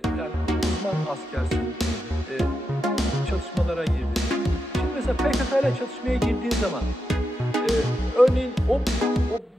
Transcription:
<<
  \new Staff \with { instrumentName = "Synth pluck" } { \time 4/4 \key ees \minor \tempo 4 = 102 <bes ees' ges'>8 r16 <bes ees' ges'>4~ <bes ees' ges'>16 r8 <bes ees' ges'>4 r8 | <aes des' f'>8 r16 <aes des' f'>4. r4 <aes des' f'>8 r16 | <b dis' fis'>8 r16 <b dis' fis'>4~ <b dis' fis'>16 r8 <b dis' aes'>4 r8 | <ces' ees' aes'>8 r16 <ces' ees' aes'>4. r4 <ces' ees' aes'>8 r16 | }
  \new Staff \with { instrumentName = "Analog synth bass" } { \clef bass \time 4/4 \key ees \minor ees,16 r16 ees,16 ees,16 ees,16 r16 ees16 r8 ees,16 ees,16 r16 ees,16 r16 ees,16 r16 | des,16 r16 des16 r16 des,16 des16 des,16 r16 des,16 r16 des,16 des,16 des,16 r16 bes,,16 r16 | b,,16 r16 b,,16 b,,16 b,,16 r16 b,16 r8 b,,16 b,,16 r16 b,,16 r16 b,,16 r16 | ces,16 r16 ces16 r16 ces,16 ces16 ces,16 r16 ces,16 r16 ces,16 ces,16 ces,16 r16 des,16 r16 | }
  \new DrumStaff \with { instrumentName = "Drums" } \drummode { \time 4/4 bd4 sn4 r8 bd8 sn4 | bd4 sn4 bd8 bd8 sn8 bd8 | bd4 sn4 r8 bd8 sn4 | bd4 sn4 bd8 bd8 sn8 bd8 | }
>>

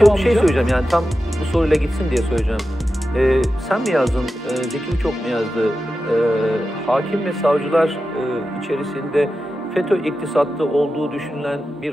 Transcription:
<<
  \new Staff \with { instrumentName = "Ambient pad" } { \time 4/4 \key c \minor \tempo 4 = 142 << { <ees d' f'>1 | <ees d' f'>1~ | <ees d' f'>1~ | <ees d' f'>1~ |
<ees d' f'>1 | <ees bes c' d' f'>1~ | <ees bes c' d' f'>1 | } \\ { g1 | bes1~ | bes1 | g1~ |
g1 | r1 | r1 | } >> }
  \new Staff \with { instrumentName = "808-style bass" } { \clef bass \time 4/4 \key c \minor ees,4 ees,8 ees,4 ees,4 ees,8 | c,4. c,4 c,4. | r1 | r1 |
r1 | r1 | r1 | }
  \new DrumStaff \with { instrumentName = "Drums" } \drummode { \time 4/4 <hh bd>4 hh8 <hh bd>8 <hh sn>8 <hh bd>8 hh8 bd8 | <hh bd>4 hh8 <hh bd>8 \tuplet 3/2 { <hh sn>16 r16 r16 <hh bd>16 hh16 hh16 } hh4 | <hh bd>4 hh8 <hh bd>8 \tuplet 3/2 { <hh sn>16 r16 r16 hh16 hh16 hh16 } hh8 bd8 | r4 r4 r4 r4 |
r4 r4 r4 r4 | r4 r4 r4 r4 | r4 r4 r4 r4 | }
>>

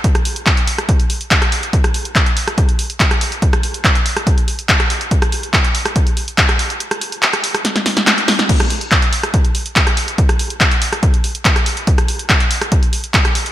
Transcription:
\new DrumStaff \with { instrumentName = "Drums" } \drummode { \time 4/4 \tempo 4 = 142 <hh bd>16 <hh ss>16 hho16 hh16 <hc hh bd>16 hh16 hho16 <hh ss>16 <hh bd>16 hh16 hho16 hh16 <hc hh bd>16 <hh ss>16 hho16 hh16 | <hh bd>16 <hh ss>16 hho16 hh16 <hc hh bd>16 hh16 hho16 <hh ss>16 <hh bd>16 hh16 hho16 hh16 <hc hh bd>16 <hh ss>16 hho16 hh16 | <hh bd>16 <hh ss>16 hho16 hh16 <hc hh bd>16 hh16 hho16 <hh ss>16 <hh bd>16 hh16 hho16 hh16 <hc hh bd>16 <hh ss>16 hho16 hh16 | <hh bd>16 <hh ss>16 hho16 hh16 <hc hh bd>16 hh16 hho16 <hh ss>16 <hh bd>16 hh16 hho16 hh16 <hc hh bd>16 <hh ss>16 hho16 hh16 |
hh16 <hh ss>16 hho16 hh16 <hc hh>16 <hh ss>16 hho16 <hh ss>16 <hh sn>16 <hh sn>16 <hho sn>16 <hh sn>16 <hc hh sn>16 hh16 <hho sn>16 <hh sn>16 | <cymc hh bd>16 <hh ss>16 hho16 hh16 <hc hh bd>16 hh16 hho16 <hh ss>16 <hh bd>16 hh16 hho16 hh16 <hc hh bd>16 <hh ss>16 hho16 hh16 | <hh bd>16 <hh ss>16 hho16 hh16 <hc hh bd>16 hh16 hho16 <hh ss>16 <hh bd>16 hh16 hho16 hh16 <hc hh bd>16 <hh ss>16 hho16 hh16 | <hh bd>16 <hh ss>16 hho16 hh16 <hc hh bd>16 hh16 hho16 <hh ss>16 <hh bd>16 hh16 hho16 hh16 <hc hh bd>16 <hh ss>16 hho16 hh16 | }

